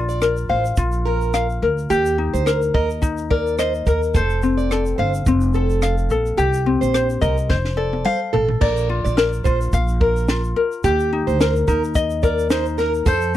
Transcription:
0.00 0.46 A#1 medium
0.00 0.77 F4 soft
0.00 1.90 D5 medium
0.09 0.36 D5 medium
0.09 shaker medium
0.22 1.06 A#4 medium
0.22 cross-stick medium
0.22 shaker medium
0.37 shaker soft
0.49 0.76 A1 medium
0.49 0.64 C5 medium
0.49 1.33 F5 medium
0.65 shaker soft
0.76 1.58 A#1 medium
0.76 1.96 F4 medium
0.76 kick medium
0.76 shaker medium
0.92 shaker soft
1.05 1.46 A#4 medium
1.05 1.62 A#4 soft
1.21 shaker soft
1.34 1.96 F5 medium
1.34 cross-stick loud
1.34 shaker medium
1.50 shaker soft
1.62 1.88 D2 medium
1.62 2.46 A#4 medium
1.62 cross-stick soft
1.78 shaker soft
1.90 2.30 D#2 medium
1.90 2.46 G4 medium
1.90 2.17 G4 medium
1.90 shaker medium
2.05 shaker medium
2.18 3.01 D#4 medium
2.34 2.71 D2 medium
2.34 2.60 C5 medium
2.34 shaker soft
2.46 3.29 A#4 medium
2.46 cross-stick medium
2.46 shaker medium
2.62 shaker soft
2.74 3.82 D#2 medium
2.74 2.89 A#4 medium
2.74 3.58 D#5 medium
2.74 kick medium
2.90 shaker soft
3.02 4.20 D#4 medium
3.02 kick medium
3.02 shaker medium
3.17 shaker medium
3.30 3.86 A#4 medium
3.30 3.57 D5 medium
3.30 kick medium
3.47 shaker soft
3.58 3.73 C5 medium
3.58 4.21 D#5 medium
3.58 cross-stick medium
3.58 shaker medium
3.74 shaker soft
3.87 4.16 D#2 medium
3.87 4.01 A#4 medium
3.87 4.15 A#4 soft
3.87 kick medium
3.87 cross-stick soft
3.87 shaker soft
4.03 shaker soft
4.14 4.94 F1 medium
4.14 4.41 A4 medium
4.14 6.38 C5 medium
4.14 kick medium
4.14 shaker medium
4.30 shaker soft
4.42 5.27 C4 medium
4.42 shaker soft
4.58 4.84 D5 medium
4.58 shaker soft
4.71 5.54 A4 medium
4.71 cross-stick medium
4.71 shaker medium
4.86 shaker soft
4.98 5.24 G1 medium
4.98 5.13 C5 medium
4.98 5.81 F5 medium
5.14 shaker medium
5.26 6.06 F1 loud
5.26 6.66 C4 medium
5.26 kick medium
5.26 shaker medium
5.41 shaker soft
5.54 5.95 A4 medium
5.54 6.10 A4 medium
5.54 shaker soft
5.70 shaker soft
5.82 6.44 F5 medium
5.82 cross-stick medium
5.82 shaker medium
5.98 shaker soft
6.10 6.36 A#1 medium
6.10 6.45 A4 medium
6.10 shaker soft
6.26 shaker soft
6.37 6.78 C2 medium
6.37 6.64 G4 medium
6.37 7.50 G4 medium
6.37 shaker medium
6.53 shaker medium
6.66 7.56 C4 medium
6.81 7.19 A#1 medium
6.81 7.08 C5 medium
6.81 shaker medium
6.94 7.48 C5 medium
6.94 cross-stick medium
6.94 shaker medium
7.10 shaker soft
7.21 7.51 C2 medium
7.21 7.36 A#4 medium
7.21 7.56 D#5 medium
7.21 kick medium
7.21 shaker soft
7.38 shaker soft
7.49 8.02 F1 medium
7.49 8.67 C5 medium
7.49 kick medium
7.49 snare soft
7.65 snare soft
7.77 8.32 A4 soft
7.77 8.05 D5 medium
7.93 high tom medium
8.05 8.20 C5 medium
8.05 9.74 F5 medium
8.05 mid tom medium
8.33 8.59 A1 medium
8.33 8.48 A4 medium
8.33 8.67 A4 soft
8.33 floor tom medium
8.48 floor tom medium
8.61 9.01 A#1 medium
8.61 8.88 A#4 medium
8.61 9.73 D5 medium
8.61 kick loud
8.61 crash medium
8.77 shaker medium
8.89 9.44 F4 medium
9.04 9.42 A#1 medium
9.04 9.31 D5 medium
9.04 shaker medium
9.17 10.01 A#4 medium
9.17 snare medium
9.17 shaker medium
9.33 shaker soft
9.44 9.71 A#1 medium
9.44 10.28 F4 medium
9.44 9.59 C5 medium
9.44 kick medium
9.44 shaker medium
9.61 shaker medium
9.72 10.52 A#1 loud
9.72 10.91 F5 medium
9.72 kick medium
9.72 shaker medium
9.88 shaker soft
10.01 10.41 A#4 medium
10.01 10.56 A#4 medium
10.01 kick medium
10.16 shaker soft
10.28 10.91 F4 soft
10.28 snare medium
10.28 shaker medium
10.44 shaker soft
10.56 11.41 A#4 medium
10.72 shaker soft
10.84 11.24 D#2 medium
10.84 11.11 G4 medium
10.84 11.40 G4 medium
10.84 kick loud
10.84 shaker medium
10.99 shaker soft
11.13 11.66 D#4 medium
11.27 11.64 D2 medium
11.27 11.54 C5 medium
11.27 shaker medium
11.41 12.22 A#4 medium
11.41 snare medium
11.41 shaker medium
11.56 shaker soft
11.68 13.03 D#2 medium
11.68 12.49 D#4 medium
11.68 11.82 A#4 medium
11.68 kick medium
11.68 shaker medium
11.84 shaker medium
11.95 13.13 D#5 medium
11.95 kick medium
11.95 shaker medium
12.10 shaker medium
12.23 12.78 A#4 medium
12.23 12.49 D5 medium
12.23 kick medium
12.23 shaker soft
12.39 shaker soft
12.50 13.12 D#4 medium
12.50 12.65 C5 medium
12.50 snare loud
12.50 shaker medium
12.66 shaker soft
12.78 12.93 A#4 medium
12.78 13.07 A#4 medium
12.78 snare soft
12.78 shaker medium
12.94 shaker soft
13.06 13.37 F2 loud
13.06 13.33 A4 medium
13.06 13.37 C5 medium
13.06 kick loud
13.06 tambourine soft
13.06 shaker medium
13.21 shaker medium

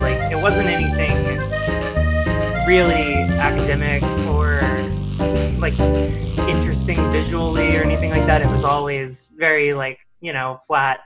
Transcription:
0.00 0.19 C2 loud
0.00 0.11 D#4 medium
0.00 0.12 G4 medium
0.00 0.12 C5 medium
0.05 0.20 D#5 medium
0.05 short guiro medium
0.19 0.67 G1 medium
0.19 0.26 F5 medium
0.19 high conga soft
0.19 long guiro medium
0.35 0.41 G5 medium
0.49 0.70 D4 medium
0.49 0.70 G4 medium
0.49 0.71 B4 medium
0.49 0.90 G5 loud
0.49 high conga medium
0.49 short guiro medium
0.65 short guiro medium
0.79 1.02 D2 loud
0.79 high conga soft
0.79 long guiro medium
0.92 1.21 D5 medium
1.08 1.37 G1 loud
1.08 1.29 D4 medium
1.08 1.29 G4 medium
1.08 1.29 B4 medium
1.08 high conga medium
1.08 low conga medium
1.08 short guiro medium
1.22 1.36 D5 medium
1.22 short guiro medium
1.37 1.85 G#1 medium
1.37 1.44 C5 medium
1.37 high conga soft
1.37 long guiro medium
1.51 1.79 D#5 medium
1.67 1.88 D#4 medium
1.67 1.88 G#4 medium
1.67 1.88 C5 medium
1.67 high conga medium
1.67 short guiro medium
1.81 1.88 D5 medium
1.81 short guiro medium
1.95 2.20 D#2 loud
1.95 2.38 D#5 loud
1.95 high conga soft
1.95 long guiro medium
2.26 2.55 G#1 medium
2.26 2.47 D#4 medium
2.26 2.47 G#4 medium
2.26 2.47 C5 medium
2.26 high conga medium
2.26 short guiro medium
2.39 2.54 D#5 medium
2.39 short guiro medium
2.54 3.03 A#1 loud
2.54 3.24 F5 medium
2.54 high conga soft
2.54 long guiro medium
2.84 3.05 D4 medium
2.84 3.05 F4 medium
2.84 3.06 A#4 medium
2.84 high conga medium
2.84 short guiro medium
3.00 short guiro medium
3.14 3.38 F2 medium
3.14 high conga soft
3.14 long guiro medium
3.28 3.56 D5 medium
3.28 high conga loud
3.43 3.67 A#1 medium
3.43 3.64 D4 medium
3.43 3.64 F4 medium
3.43 3.64 G4 medium
3.43 short guiro medium
3.58 3.65 D5 medium
3.58 low conga loud
3.58 short guiro medium
3.72 4.08 C2 medium
3.72 long guiro medium
3.87 high conga medium
4.02 4.23 D#4 medium
4.02 4.23 G4 medium
4.02 4.23 C5 medium
4.02 high conga medium
4.02 short guiro medium
4.17 4.29 G2 medium
4.17 short guiro medium
4.31 4.55 D#2 loud
4.31 long guiro medium
4.61 4.85 G2 medium
4.61 4.82 D#4 medium
4.61 4.82 G4 medium
4.61 4.82 C5 loud
4.61 high conga medium
4.61 short guiro medium
4.76 short guiro medium
4.89 5.25 G1 medium
4.89 long guiro medium
5.19 5.40 D4 medium
5.19 5.41 G4 medium
5.19 5.41 B4 loud
5.19 high conga medium
5.19 short guiro medium
5.34 5.46 D2 loud
5.34 short guiro medium
5.49 5.73 B1 loud
5.49 long guiro medium
5.79 6.02 D2 medium
5.79 6.00 D4 loud
5.79 6.00 G4 medium
5.79 6.00 B4 loud
5.79 high conga medium
5.79 low conga medium
5.79 short guiro medium
5.94 short guiro medium
6.08 6.44 G#1 loud
6.08 long guiro medium
6.22 high conga medium
6.37 6.58 D#4 medium
6.37 6.59 G#4 medium
6.37 6.59 C5 loud
6.37 high conga medium
6.37 short guiro medium
6.52 6.64 D#2 loud
6.52 short guiro medium
6.67 6.91 C2 loud
6.67 long guiro medium
6.96 7.20 D#2 medium
6.96 7.18 D#4 medium
6.96 7.18 G#4 medium
6.96 7.18 C5 loud
6.96 high conga medium
6.96 short guiro medium
7.11 short guiro medium
7.26 7.61 A#1 medium
7.26 long guiro medium
7.41 high conga medium
7.55 7.76 D4 loud
7.55 7.76 F4 medium
7.55 7.77 A#4 loud
7.55 high conga medium
7.55 short guiro medium
7.69 7.81 F2 loud
7.69 7.84 C5 medium
7.69 short guiro medium
7.84 7.96 D2 loud
7.84 7.92 D5 medium
7.84 long guiro medium
7.93 8.13 D#5 medium
7.99 8.13 F2 medium
8.14 8.27 D2 medium
8.14 8.35 D4 medium
8.14 8.35 F4 medium
8.14 8.36 A#4 loud
8.14 8.22 F5 medium
8.14 high conga medium
8.14 low conga medium
8.14 short guiro medium
8.22 8.43 A#5 medium
8.29 8.42 C2 medium
8.29 low conga medium
8.29 short guiro medium
8.43 8.57 C2 medium
8.43 8.58 D#4 medium
8.43 8.58 G4 medium
8.43 8.58 C5 medium
8.43 low conga loud
8.43 long guiro medium

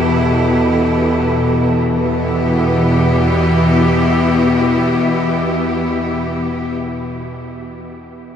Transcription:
0.00 1.76 E2 medium
0.00 1.76 B2 medium
0.00 1.75 E3 medium
0.00 1.76 B3 medium
0.00 1.77 E4 medium
0.00 1.75 G4 medium
0.00 1.78 A4 medium
1.76 6.51 E2 medium
1.76 6.51 B2 medium
1.76 6.50 E3 medium
1.93 6.67 B3 medium
2.08 6.76 E4 medium
2.24 6.77 G4 medium

